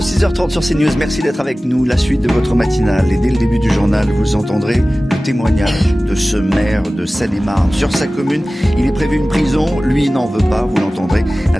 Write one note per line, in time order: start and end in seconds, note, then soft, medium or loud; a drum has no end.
0.00 0.12 F1 loud
0.00 0.68 F3 medium
0.00 0.69 G#3 medium
0.00 0.70 C4 medium
0.00 0.19 D#4 medium
0.00 0.71 D#4 medium
0.00 0.72 F4 medium
0.00 high woodblock medium
0.17 0.77 F1 loud
0.17 0.69 F4 medium
0.17 kick loud
0.17 shaker medium
0.35 shaker soft
0.52 closed hi-hat medium
0.52 shaker soft
0.72 2.34 D#4 medium
0.72 shaker soft
0.86 1.17 D#1 loud
0.86 1.75 F3 medium
0.86 1.75 G#3 medium
0.86 1.76 C4 medium
0.86 finger snap medium
0.86 snare loud
0.86 shaker medium
0.89 1.77 D#4 medium
0.89 1.78 F4 medium
0.89 shaker medium
1.05 shaker soft
1.20 closed hi-hat medium
1.20 high woodblock medium
1.20 shaker medium
1.22 shaker soft
1.44 shaker medium
1.57 shaker medium
1.78 1.84 G#1 soft
1.78 shaker soft
1.91 2.23 G#1 loud
1.91 2.27 F3 medium
1.91 2.28 G#3 medium
1.91 2.29 C4 medium
1.91 kick medium
1.91 closed hi-hat medium
1.91 shaker medium
1.96 2.30 D#4 medium
1.96 2.31 G#4 medium
2.11 shaker soft
2.26 2.45 B1 loud
2.26 2.86 D3 medium
2.26 2.87 A3 medium
2.26 2.88 B3 medium
2.26 finger snap medium
2.26 snare loud
2.26 shaker medium
2.31 2.89 C#4 medium
2.31 2.38 F4 medium
2.31 2.63 F#4 medium
2.39 2.93 F#4 medium
2.48 2.61 A1 medium
2.48 shaker soft
2.63 2.94 A1 medium
2.63 closed hi-hat medium
2.63 high woodblock medium
2.63 shaker medium
2.65 2.98 F#4 medium
2.65 shaker soft
2.83 high woodblock medium
2.97 4.36 A#1 loud
2.97 3.57 C#3 medium
2.97 3.58 G#3 medium
2.97 3.59 A#3 medium
2.97 kick loud
2.97 shaker medium
3.02 3.60 C4 medium
3.02 3.60 F4 medium
3.02 3.36 G#4 loud
3.16 shaker soft
3.34 4.07 A#4 medium
3.34 closed hi-hat medium
3.34 shaker soft
3.67 4.57 C#3 medium
3.67 4.57 G#3 medium
3.67 4.58 A#3 medium
3.67 finger snap medium
3.67 snare loud
3.67 shaker medium
3.72 4.59 C4 medium
3.72 3.79 C#4 medium
3.72 shaker medium
3.80 4.63 D#4 medium
3.87 shaker medium
4.03 closed hi-hat medium
4.03 shaker medium
4.04 4.39 G#4 medium
4.04 shaker soft
4.39 shaker medium
4.43 4.78 F4 medium
4.60 shaker soft
4.73 5.05 G#1 medium
4.73 4.82 C3 medium
4.73 5.63 G#3 medium
4.73 5.64 A#3 medium
4.73 kick medium
4.73 closed hi-hat medium
4.73 shaker soft
4.73 shaker medium
4.78 5.66 C#3 medium
4.78 5.65 C4 medium
4.78 5.48 D#4 medium
4.78 5.66 D#4 medium
4.94 shaker soft
5.11 finger snap medium
5.11 snare loud
5.11 shaker medium
5.31 shaker soft
5.45 5.76 G1 medium
5.45 kick medium
5.45 closed hi-hat medium
5.45 high woodblock medium
5.45 shaker medium
5.47 5.84 D#4 medium
5.47 shaker soft
5.65 high woodblock medium
5.79 6.41 G#1 loud
5.79 6.39 F#3 medium
5.79 6.40 G#3 medium
5.79 6.41 A#3 medium
5.79 kick loud
5.79 shaker medium
5.83 5.90 B3 medium
5.83 6.42 D#4 medium
5.83 6.38 F4 medium
5.90 6.45 C4 medium
5.99 shaker medium
6.16 closed hi-hat medium
6.16 shaker soft
6.38 7.95 D#4 medium
6.50 6.82 A#1 medium
6.50 7.39 F#3 medium
6.50 7.40 G#3 medium
6.50 7.41 A#3 medium
6.50 finger snap medium
6.50 snare loud
6.50 shaker medium
6.54 7.41 C4 medium
6.54 7.42 D#4 medium
6.54 shaker medium
6.70 shaker soft
6.85 closed hi-hat medium
6.85 shaker medium
6.85 shaker soft
7.21 shaker medium
7.42 7.49 G#1 soft
7.42 shaker soft
7.55 7.88 G#1 loud
7.55 8.45 F#3 medium
7.55 8.45 G#3 medium
7.55 8.46 A#3 medium
7.55 kick medium
7.55 closed hi-hat medium
7.55 shaker medium
7.60 8.47 C4 medium
7.60 8.48 D#4 medium
7.76 shaker soft
7.93 8.67 F4 medium
7.93 finger snap medium
7.93 snare loud
7.93 shaker medium
8.13 shaker soft
8.27 closed hi-hat medium
8.27 high woodblock medium
8.27 shaker medium
8.30 shaker soft
8.47 high woodblock medium
8.61 10.01 F#1 loud
8.61 9.22 F#3 medium
8.61 9.22 G#3 medium
8.61 9.23 A#3 medium
8.61 kick loud
8.61 shaker medium
8.66 9.24 C#4 medium
8.66 9.25 F4 medium
8.66 9.01 G#4 medium
8.82 shaker medium
8.98 9.72 A#4 medium
8.98 closed hi-hat medium
8.98 shaker soft
9.32 10.21 F#3 medium
9.32 10.22 G#3 medium
9.32 9.42 A3 medium
9.32 finger snap medium
9.32 snare loud
9.32 shaker medium
9.36 10.24 C#4 medium
9.36 10.24 F4 medium
9.36 shaker medium
9.42 10.26 A#3 medium
9.52 shaker soft
9.67 closed hi-hat medium
9.67 shaker medium
9.67 shaker soft
9.72 10.07 G#4 medium
10.04 10.42 F4 medium
10.04 shaker medium
10.25 shaker soft
10.37 10.70 F1 loud
10.37 11.09 F#3 medium
10.37 11.09 G#3 medium
10.37 11.11 A#3 medium
10.37 kick medium
10.37 closed hi-hat medium
10.37 shaker soft
10.37 shaker medium
10.42 11.12 C#4 medium
10.42 11.14 F#4 medium
10.42 11.12 F5 medium
10.59 shaker soft
10.75 finger snap medium
10.75 snare loud
10.75 shaker medium
10.96 shaker soft
11.09 11.41 F1 medium
11.09 11.56 F3 medium
11.09 11.56 G#3 medium
11.09 11.56 C4 medium
11.09 kick medium
11.09 closed hi-hat medium
11.09 high woodblock medium
11.09 shaker medium
11.12 11.48 D#4 medium
11.12 11.56 D#4 medium
11.12 11.56 F4 medium
11.12 shaker soft
11.30 high woodblock medium
11.46 11.56 F1 loud
11.46 11.56 F4 medium
11.46 kick loud
11.46 shaker medium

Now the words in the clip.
6h30 sur CNews. Merci d'être avec nous. La suite de votre matinale. Et dès le début du journal, vous entendrez le témoignage de ce maire de Seine-et-Marne. Sur sa commune, il est prévu une prison. Lui, il n'en veut pas. Vous l'entendrez. Un